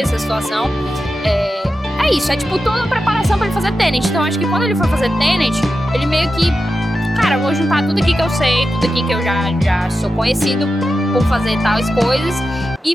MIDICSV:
0, 0, Header, 1, 6, 480
1, 0, Start_track
1, 0, Tempo, 797024
1, 34, Time_signature, 4, 2, 24, 8
1, 7684, End_track
2, 0, Start_track
2, 0, Title_t, "Lead electric guitar"
2, 0, Program_c, 0, 29
2, 23, Note_on_c, 0, 74, 67
2, 268, Note_off_c, 0, 74, 0
2, 276, Note_on_c, 0, 74, 76
2, 753, Note_on_c, 0, 76, 87
2, 769, Note_off_c, 0, 74, 0
2, 999, Note_on_c, 0, 74, 73
2, 1001, Note_off_c, 0, 76, 0
2, 1475, Note_off_c, 0, 74, 0
2, 1475, Note_on_c, 0, 72, 73
2, 1692, Note_off_c, 0, 72, 0
2, 2674, Note_on_c, 0, 71, 79
2, 2739, Note_off_c, 0, 71, 0
2, 2917, Note_on_c, 0, 72, 82
2, 3213, Note_off_c, 0, 72, 0
2, 3236, Note_on_c, 0, 74, 78
2, 3544, Note_off_c, 0, 74, 0
2, 3546, Note_on_c, 0, 76, 81
2, 3872, Note_on_c, 0, 78, 77
2, 3879, Note_off_c, 0, 76, 0
2, 4026, Note_off_c, 0, 78, 0
2, 4029, Note_on_c, 0, 79, 98
2, 4185, Note_off_c, 0, 79, 0
2, 4187, Note_on_c, 0, 81, 102
2, 4339, Note_off_c, 0, 81, 0
2, 4343, Note_on_c, 0, 78, 97
2, 4506, Note_off_c, 0, 78, 0
2, 4508, Note_on_c, 0, 79, 89
2, 4660, Note_off_c, 0, 79, 0
2, 4673, Note_on_c, 0, 78, 89
2, 4716, Note_off_c, 0, 78, 0
2, 4824, Note_on_c, 0, 76, 91
2, 4979, Note_off_c, 0, 76, 0
2, 4981, Note_on_c, 0, 74, 88
2, 5152, Note_off_c, 0, 74, 0
2, 5156, Note_on_c, 0, 72, 77
2, 5475, Note_off_c, 0, 72, 0
2, 5477, Note_on_c, 0, 71, 63
2, 5699, Note_off_c, 0, 71, 0
2, 6520, Note_on_c, 0, 74, 90
2, 7077, Note_off_c, 0, 74, 0
2, 7080, Note_on_c, 0, 76, 89
2, 7404, Note_on_c, 0, 79, 98
2, 7406, Note_off_c, 0, 76, 0
2, 7684, Note_off_c, 0, 79, 0
2, 7684, End_track
3, 0, Start_track
3, 0, Title_t, "Overdriven electric guitar"
3, 0, Program_c, 1, 29
3, 32, Note_on_c, 1, 50, 70
3, 41, Note_on_c, 1, 62, 88
3, 43, Note_on_c, 1, 66, 80
3, 48, Note_on_c, 1, 69, 93
3, 267, Note_off_c, 1, 50, 0
3, 273, Note_off_c, 1, 62, 0
3, 274, Note_on_c, 1, 50, 74
3, 276, Note_off_c, 1, 66, 0
3, 279, Note_off_c, 1, 69, 0
3, 280, Note_on_c, 1, 62, 61
3, 283, Note_on_c, 1, 66, 70
3, 286, Note_on_c, 1, 69, 70
3, 389, Note_off_c, 1, 69, 0
3, 395, Note_off_c, 1, 66, 0
3, 397, Note_on_c, 1, 69, 60
3, 401, Note_off_c, 1, 62, 0
3, 402, Note_on_c, 1, 66, 50
3, 408, Note_on_c, 1, 62, 48
3, 507, Note_off_c, 1, 50, 0
3, 512, Note_off_c, 1, 62, 0
3, 515, Note_on_c, 1, 50, 78
3, 516, Note_off_c, 1, 66, 0
3, 519, Note_off_c, 1, 69, 0
3, 519, Note_on_c, 1, 62, 81
3, 523, Note_on_c, 1, 66, 72
3, 526, Note_on_c, 1, 69, 71
3, 628, Note_off_c, 1, 69, 0
3, 633, Note_off_c, 1, 66, 0
3, 635, Note_on_c, 1, 69, 67
3, 640, Note_off_c, 1, 62, 0
3, 640, Note_on_c, 1, 66, 61
3, 647, Note_on_c, 1, 62, 55
3, 752, Note_off_c, 1, 50, 0
3, 754, Note_off_c, 1, 62, 0
3, 755, Note_off_c, 1, 66, 0
3, 756, Note_off_c, 1, 69, 0
3, 1111, Note_on_c, 1, 69, 65
3, 1117, Note_on_c, 1, 66, 51
3, 1122, Note_on_c, 1, 62, 53
3, 1232, Note_off_c, 1, 62, 0
3, 1233, Note_on_c, 1, 50, 64
3, 1236, Note_off_c, 1, 66, 0
3, 1239, Note_off_c, 1, 69, 0
3, 1239, Note_on_c, 1, 62, 56
3, 1243, Note_on_c, 1, 66, 62
3, 1246, Note_on_c, 1, 69, 61
3, 1464, Note_off_c, 1, 50, 0
3, 1469, Note_off_c, 1, 62, 0
3, 1471, Note_on_c, 1, 50, 80
3, 1474, Note_off_c, 1, 66, 0
3, 1476, Note_on_c, 1, 62, 82
3, 1478, Note_off_c, 1, 69, 0
3, 1482, Note_on_c, 1, 66, 80
3, 1485, Note_on_c, 1, 69, 79
3, 1585, Note_off_c, 1, 69, 0
3, 1592, Note_on_c, 1, 69, 67
3, 1594, Note_off_c, 1, 66, 0
3, 1598, Note_off_c, 1, 62, 0
3, 1601, Note_on_c, 1, 66, 57
3, 1606, Note_on_c, 1, 62, 51
3, 1704, Note_off_c, 1, 50, 0
3, 1709, Note_off_c, 1, 62, 0
3, 1711, Note_on_c, 1, 50, 60
3, 1712, Note_off_c, 1, 66, 0
3, 1716, Note_on_c, 1, 62, 57
3, 1719, Note_off_c, 1, 69, 0
3, 1719, Note_on_c, 1, 66, 65
3, 1726, Note_on_c, 1, 69, 63
3, 1828, Note_off_c, 1, 69, 0
3, 1833, Note_off_c, 1, 66, 0
3, 1836, Note_on_c, 1, 69, 56
3, 1841, Note_off_c, 1, 62, 0
3, 1841, Note_on_c, 1, 66, 56
3, 1848, Note_on_c, 1, 62, 47
3, 1938, Note_off_c, 1, 50, 0
3, 1940, Note_off_c, 1, 69, 0
3, 1943, Note_off_c, 1, 66, 0
3, 1947, Note_off_c, 1, 62, 0
3, 1956, Note_on_c, 1, 45, 96
3, 2428, Note_off_c, 1, 45, 0
3, 2434, Note_on_c, 1, 55, 100
3, 2907, Note_off_c, 1, 55, 0
3, 2916, Note_on_c, 1, 45, 95
3, 3387, Note_off_c, 1, 45, 0
3, 3395, Note_on_c, 1, 48, 102
3, 3867, Note_off_c, 1, 48, 0
3, 3873, Note_on_c, 1, 45, 96
3, 4346, Note_off_c, 1, 45, 0
3, 4351, Note_on_c, 1, 55, 98
3, 4825, Note_off_c, 1, 55, 0
3, 4831, Note_on_c, 1, 45, 96
3, 5305, Note_off_c, 1, 45, 0
3, 5311, Note_on_c, 1, 52, 108
3, 5785, Note_off_c, 1, 52, 0
3, 5788, Note_on_c, 1, 45, 108
3, 6264, Note_off_c, 1, 45, 0
3, 6274, Note_on_c, 1, 55, 102
3, 6747, Note_off_c, 1, 55, 0
3, 6751, Note_on_c, 1, 45, 99
3, 7226, Note_off_c, 1, 45, 0
3, 7230, Note_on_c, 1, 48, 107
3, 7684, Note_off_c, 1, 48, 0
3, 7684, End_track
4, 0, Start_track
4, 0, Title_t, "Picked electric bass"
4, 0, Program_c, 2, 34
4, 31, Note_on_c, 2, 38, 83
4, 244, Note_off_c, 2, 38, 0
4, 388, Note_on_c, 2, 36, 76
4, 602, Note_off_c, 2, 36, 0
4, 754, Note_on_c, 2, 33, 82
4, 860, Note_off_c, 2, 33, 0
4, 992, Note_on_c, 2, 36, 83
4, 1310, Note_off_c, 2, 36, 0
4, 1352, Note_on_c, 2, 36, 68
4, 1459, Note_off_c, 2, 36, 0
4, 1474, Note_on_c, 2, 35, 62
4, 1690, Note_off_c, 2, 35, 0
4, 1710, Note_on_c, 2, 33, 65
4, 1928, Note_off_c, 2, 33, 0
4, 1953, Note_on_c, 2, 33, 84
4, 2409, Note_off_c, 2, 33, 0
4, 2428, Note_on_c, 2, 43, 91
4, 2887, Note_off_c, 2, 43, 0
4, 2907, Note_on_c, 2, 33, 86
4, 3366, Note_off_c, 2, 33, 0
4, 3392, Note_on_c, 2, 36, 83
4, 3849, Note_off_c, 2, 36, 0
4, 3866, Note_on_c, 2, 33, 99
4, 4326, Note_off_c, 2, 33, 0
4, 4348, Note_on_c, 2, 43, 90
4, 4807, Note_off_c, 2, 43, 0
4, 4827, Note_on_c, 2, 33, 93
4, 5286, Note_off_c, 2, 33, 0
4, 5308, Note_on_c, 2, 40, 76
4, 5767, Note_off_c, 2, 40, 0
4, 5789, Note_on_c, 2, 33, 89
4, 6247, Note_off_c, 2, 33, 0
4, 6270, Note_on_c, 2, 43, 86
4, 6728, Note_off_c, 2, 43, 0
4, 6748, Note_on_c, 2, 33, 90
4, 7207, Note_off_c, 2, 33, 0
4, 7232, Note_on_c, 2, 36, 89
4, 7684, Note_off_c, 2, 36, 0
4, 7684, End_track
5, 0, Start_track
5, 0, Title_t, "Muted overdriven electric guitar strokes"
5, 759, Note_on_c, 9, 29, 40
5, 819, Note_off_c, 9, 29, 0
5, 7684, End_track
6, 0, Start_track
6, 0, Title_t, "Drums"
6, 33, Note_on_c, 9, 43, 82
6, 34, Note_on_c, 9, 36, 114
6, 93, Note_off_c, 9, 43, 0
6, 95, Note_off_c, 9, 36, 0
6, 393, Note_on_c, 9, 43, 70
6, 454, Note_off_c, 9, 43, 0
6, 633, Note_on_c, 9, 43, 77
6, 633, Note_on_c, 9, 47, 79
6, 694, Note_off_c, 9, 43, 0
6, 694, Note_off_c, 9, 47, 0
6, 754, Note_on_c, 9, 36, 62
6, 814, Note_off_c, 9, 36, 0
6, 993, Note_on_c, 9, 43, 82
6, 993, Note_on_c, 9, 47, 66
6, 994, Note_on_c, 9, 36, 89
6, 1053, Note_off_c, 9, 43, 0
6, 1053, Note_off_c, 9, 47, 0
6, 1054, Note_off_c, 9, 36, 0
6, 1234, Note_on_c, 9, 43, 80
6, 1294, Note_off_c, 9, 43, 0
6, 1477, Note_on_c, 9, 47, 79
6, 1537, Note_off_c, 9, 47, 0
6, 1596, Note_on_c, 9, 43, 75
6, 1656, Note_off_c, 9, 43, 0
6, 1715, Note_on_c, 9, 47, 79
6, 1776, Note_off_c, 9, 47, 0
6, 1953, Note_on_c, 9, 36, 113
6, 1954, Note_on_c, 9, 42, 98
6, 1954, Note_on_c, 9, 49, 126
6, 2013, Note_off_c, 9, 36, 0
6, 2014, Note_off_c, 9, 42, 0
6, 2014, Note_off_c, 9, 49, 0
6, 2075, Note_on_c, 9, 42, 44
6, 2135, Note_off_c, 9, 42, 0
6, 2192, Note_on_c, 9, 42, 69
6, 2252, Note_off_c, 9, 42, 0
6, 2313, Note_on_c, 9, 42, 41
6, 2374, Note_off_c, 9, 42, 0
6, 2430, Note_on_c, 9, 42, 85
6, 2437, Note_on_c, 9, 38, 106
6, 2490, Note_off_c, 9, 42, 0
6, 2497, Note_off_c, 9, 38, 0
6, 2549, Note_on_c, 9, 42, 49
6, 2609, Note_off_c, 9, 42, 0
6, 2669, Note_on_c, 9, 42, 73
6, 2729, Note_off_c, 9, 42, 0
6, 2910, Note_on_c, 9, 36, 104
6, 2910, Note_on_c, 9, 42, 96
6, 2970, Note_off_c, 9, 36, 0
6, 2971, Note_off_c, 9, 42, 0
6, 3148, Note_on_c, 9, 42, 66
6, 3209, Note_off_c, 9, 42, 0
6, 3270, Note_on_c, 9, 42, 37
6, 3330, Note_off_c, 9, 42, 0
6, 3385, Note_on_c, 9, 42, 93
6, 3392, Note_on_c, 9, 38, 124
6, 3445, Note_off_c, 9, 42, 0
6, 3452, Note_off_c, 9, 38, 0
6, 3626, Note_on_c, 9, 42, 72
6, 3686, Note_off_c, 9, 42, 0
6, 3746, Note_on_c, 9, 42, 42
6, 3753, Note_on_c, 9, 38, 35
6, 3806, Note_off_c, 9, 42, 0
6, 3814, Note_off_c, 9, 38, 0
6, 3866, Note_on_c, 9, 42, 102
6, 3868, Note_on_c, 9, 36, 108
6, 3927, Note_off_c, 9, 42, 0
6, 3928, Note_off_c, 9, 36, 0
6, 4108, Note_on_c, 9, 42, 68
6, 4168, Note_off_c, 9, 42, 0
6, 4228, Note_on_c, 9, 42, 45
6, 4288, Note_off_c, 9, 42, 0
6, 4347, Note_on_c, 9, 42, 93
6, 4354, Note_on_c, 9, 38, 111
6, 4407, Note_off_c, 9, 42, 0
6, 4415, Note_off_c, 9, 38, 0
6, 4470, Note_on_c, 9, 42, 47
6, 4531, Note_off_c, 9, 42, 0
6, 4587, Note_on_c, 9, 42, 77
6, 4647, Note_off_c, 9, 42, 0
6, 4829, Note_on_c, 9, 36, 105
6, 4829, Note_on_c, 9, 42, 104
6, 4889, Note_off_c, 9, 36, 0
6, 4889, Note_off_c, 9, 42, 0
6, 4948, Note_on_c, 9, 42, 47
6, 4955, Note_on_c, 9, 38, 32
6, 5008, Note_off_c, 9, 42, 0
6, 5016, Note_off_c, 9, 38, 0
6, 5067, Note_on_c, 9, 42, 76
6, 5127, Note_off_c, 9, 42, 0
6, 5308, Note_on_c, 9, 42, 111
6, 5315, Note_on_c, 9, 38, 108
6, 5368, Note_off_c, 9, 42, 0
6, 5375, Note_off_c, 9, 38, 0
6, 5551, Note_on_c, 9, 42, 85
6, 5611, Note_off_c, 9, 42, 0
6, 5667, Note_on_c, 9, 42, 43
6, 5675, Note_on_c, 9, 38, 32
6, 5728, Note_off_c, 9, 42, 0
6, 5735, Note_off_c, 9, 38, 0
6, 5790, Note_on_c, 9, 36, 110
6, 5791, Note_on_c, 9, 42, 116
6, 5850, Note_off_c, 9, 36, 0
6, 5852, Note_off_c, 9, 42, 0
6, 5909, Note_on_c, 9, 42, 52
6, 5969, Note_off_c, 9, 42, 0
6, 6031, Note_on_c, 9, 42, 67
6, 6091, Note_off_c, 9, 42, 0
6, 6152, Note_on_c, 9, 42, 44
6, 6212, Note_off_c, 9, 42, 0
6, 6270, Note_on_c, 9, 42, 83
6, 6277, Note_on_c, 9, 38, 102
6, 6330, Note_off_c, 9, 42, 0
6, 6337, Note_off_c, 9, 38, 0
6, 6389, Note_on_c, 9, 42, 46
6, 6450, Note_off_c, 9, 42, 0
6, 6511, Note_on_c, 9, 42, 73
6, 6571, Note_off_c, 9, 42, 0
6, 6746, Note_on_c, 9, 42, 90
6, 6749, Note_on_c, 9, 36, 106
6, 6806, Note_off_c, 9, 42, 0
6, 6810, Note_off_c, 9, 36, 0
6, 6988, Note_on_c, 9, 42, 72
6, 7048, Note_off_c, 9, 42, 0
6, 7110, Note_on_c, 9, 42, 37
6, 7170, Note_off_c, 9, 42, 0
6, 7230, Note_on_c, 9, 42, 98
6, 7237, Note_on_c, 9, 38, 115
6, 7290, Note_off_c, 9, 42, 0
6, 7297, Note_off_c, 9, 38, 0
6, 7473, Note_on_c, 9, 42, 69
6, 7533, Note_off_c, 9, 42, 0
6, 7590, Note_on_c, 9, 42, 43
6, 7597, Note_on_c, 9, 38, 32
6, 7650, Note_off_c, 9, 42, 0
6, 7657, Note_off_c, 9, 38, 0
6, 7684, End_track
0, 0, End_of_file